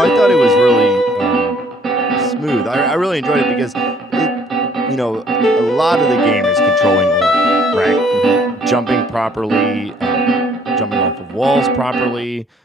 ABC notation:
X:1
M:4/4
L:1/16
Q:1/4=117
K:Edor
V:1 name="Alto saxophone"
B12- B2 z2 | z16 | z8 z2 A2 B4 | d2 d6 e4 A2 B2- |
B2 z12 z2 | z16 |]
V:2 name="Clean electric guitar"
[B,DG]2 z [B,DG] z [B,DG]2 z2 [B,DG] [B,DG] z3 [B,CG] [B,CG] | [B,CG]2 z [B,CG] z [B,CG]2 z2 [B,CG] [B,CG]2 z [B,CG]2 z | [B,CG]2 z [B,CG] z [B,CG]2 z2 [B,CG] [B,CG] z3 [B,CG] [B,CG] | [B,DG]2 z [B,DG] z [B,DG]2 z2 [B,DG] [B,DG]2 z [B,DG]2 z |
[B,DG]2 z [B,DG] z [B,DG]2 z3 [B,DG]2 z2 [B,CG] [B,CG] | [B,CG]2 z [B,CG] z [B,CG]2 z2 [B,CG] [B,CG]2 z [B,CG]2 z |]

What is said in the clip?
I thought it was really um, smooth. I, I really enjoyed it because it, you know, a lot of the game is controlling Ori, right? Jumping properly, um, jumping off of walls properly.